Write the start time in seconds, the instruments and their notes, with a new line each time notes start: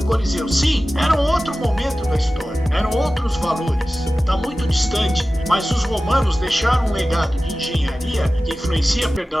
Already playing: analog synth pad C#4 G#4 E5
0.00 fm bass C#2, shaker
0.12 kick, shaker
0.25 kalimba C#4, high conga
0.37 kalimba B3, muted conga, shaker
0.50 fm bass C#2, low conga, shaker
0.63 analog synth pad E3 B4 F#5, kalimba E4, kick, shaker
0.76 muted conga, high conga
0.88 fm bass C#2, shaker
1.02 high conga, low conga, shaker
1.13 kalimba E4, flute E5, kick, cross-stick, shaker
1.27 fm bass C#2, shaker
1.39 kalimba E4, high conga, shaker
1.53 shaker
1.64 fm bass C#2, kalimba B4, flute G#5, kick, muted conga, low conga, shaker
1.78 kalimba D#5, cross-stick, shaker
1.90 kalimba G#4, shaker
2.03 fm bass C#2, flute F#5, muted conga, shaker
2.15 kalimba D#4, kick, shaker
2.40 kalimba E4, flute E5, cross-stick, muted conga, shaker
2.54 fm bass C#2, shaker
2.66 kalimba B3, flute F#5, kick, shaker
2.80 kalimba E5, muted conga, high conga
2.91 fm bass C#2, kalimba B4, shaker
3.05 high conga, low conga, shaker
3.17 flute G#5, kick, cross-stick, shaker
3.30 fm bass C#2, shaker
3.42 high conga, shaker
3.56 shaker
3.67 fm bass C#2, kalimba B3, kick, muted conga, low conga, shaker
3.81 cross-stick, shaker
3.93 shaker
4.06 fm bass C#2, kalimba A#4, muted conga, shaker
4.19 kick, shaker
4.31 kalimba E4, high conga
4.44 kalimba D#4, cross-stick, muted conga, shaker
4.57 fm bass C#2, low conga, shaker
4.69 kalimba E4, flute F#5, kick, shaker
4.83 muted conga, high conga
4.95 fm bass C#2, shaker
5.09 high conga, low conga, shaker
5.20 flute E5, kick, cross-stick, shaker
5.34 fm bass C#2, shaker
5.46 kalimba E4, high conga, shaker
5.59 flute F#5, shaker
5.71 fm bass C#2, kalimba B4, kick, muted conga, low conga, shaker
5.85 kalimba D#5, cross-stick, shaker
5.96 kalimba G#4, flute G#5, shaker
6.10 fm bass C#2, muted conga, shaker
6.22 kalimba D#4, kick, shaker
6.46 kalimba E4, flute E5, cross-stick, muted conga, shaker
6.61 fm bass C#2, shaker
6.73 kalimba B3, kick, shaker
6.86 kalimba E5, muted conga, high conga, shaker
6.98 fm bass C#2, kalimba B4, shaker
7.12 high conga, low conga, shaker
7.23 kick, cross-stick, muted conga, shaker
7.37 fm bass C#2, shaker
7.49 high conga, shaker
7.63 shaker
7.74 fm bass C#2, kalimba B3, kick, muted conga, low conga, shaker
7.88 cross-stick, shaker
8.00 kalimba B3, shaker
8.13 fm bass C#2, kalimba G#4, muted conga, shaker
8.25 kalimba B4, kick, shaker
8.39 kalimba B4, high conga
8.50 kalimba E4, cross-stick, muted conga, shaker
8.64 fm bass C#2, low conga, shaker
8.76 analog synth pad C#4 G#4 E5, kalimba C#4, kick, shaker
8.89 muted conga, high conga
9.02 fm bass C#2, open hi-hat, shaker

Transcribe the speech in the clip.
Coliseu. Sim, era um outro momento da história, eram outros valores está muito distante, mas os romanos deixaram um legado de engenharia que influencia, perdão,